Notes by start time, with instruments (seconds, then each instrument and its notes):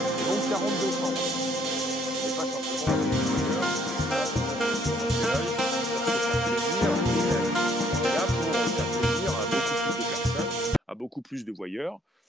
Already playing: electric grand piano A#2 D#3 F3 G#3 C4, violin section C4 C5
0.07 cabasa
0.18 open hi-hat
0.32 cabasa
0.43 cabasa
0.55 cabasa
0.67 open hi-hat
0.81 cabasa
0.92 cabasa
1.05 cabasa
1.16 open hi-hat
1.30 cabasa
1.41 cabasa
1.55 cabasa
1.64 open hi-hat
1.79 cabasa
1.90 cabasa
2.03 cabasa
2.14 open hi-hat
2.28 cabasa
2.39 cabasa
2.52 cabasa
2.63 open hi-hat
2.78 cabasa
2.87 electric grand piano G#2 D#3 G3 A#3 C4, violin section A#3 A#4, high conga, cabasa
3.01 high bongo, cabasa
3.12 open hi-hat, low conga
3.26 cabasa
3.37 high conga, cabasa
3.49 high bongo, cabasa
3.62 tenor saxophone F4, open hi-hat
3.76 cabasa
3.86 high bongo, cabasa
3.99 high conga, cabasa
4.11 tenor saxophone C4, open hi-hat
4.25 cabasa
4.36 high bongo, low conga, cabasa
4.49 cabasa
4.60 tenor saxophone A#3, open hi-hat
4.73 high bongo, cabasa
4.85 high conga, cabasa
4.99 cabasa
5.10 open hi-hat, low conga
5.23 tenor saxophone A#3, high bongo, cabasa
5.34 high conga, cabasa
5.47 cabasa
5.58 tenor saxophone C4, open hi-hat, high bongo
5.72 tenor saxophone C4, cabasa
5.84 cabasa
5.97 cabasa
6.07 tenor saxophone A#3, open hi-hat, high bongo
6.22 cabasa
6.33 low conga, cabasa
6.46 high bongo, cabasa
6.57 open hi-hat
6.72 cabasa
6.81 electric grand piano F3 G3 A#3 D4, high conga, cabasa
6.94 high bongo, cabasa
7.05 open hi-hat, low conga
7.19 cabasa
7.31 high bongo, high conga, cabasa
7.45 cabasa
7.55 tenor saxophone F4, open hi-hat
7.68 cabasa
7.80 high bongo, cabasa
7.93 high conga, cabasa
8.03 tenor saxophone C4, open hi-hat
8.18 high bongo, cabasa
8.28 low conga, cabasa
8.42 cabasa
8.53 tenor saxophone A#3, open hi-hat
8.67 high bongo, cabasa
8.78 high conga, cabasa
8.93 cabasa
9.03 tenor saxophone A#3, open hi-hat, high bongo, low conga
9.16 cabasa
9.27 high conga, cabasa
9.41 cabasa
9.51 tenor saxophone A#3, open hi-hat, high bongo
9.66 cabasa
9.77 cabasa
9.89 high bongo, cabasa
10.01 open hi-hat
10.15 cabasa
10.25 low conga, cabasa
10.39 high bongo, cabasa
10.51 open hi-hat
10.64 cabasa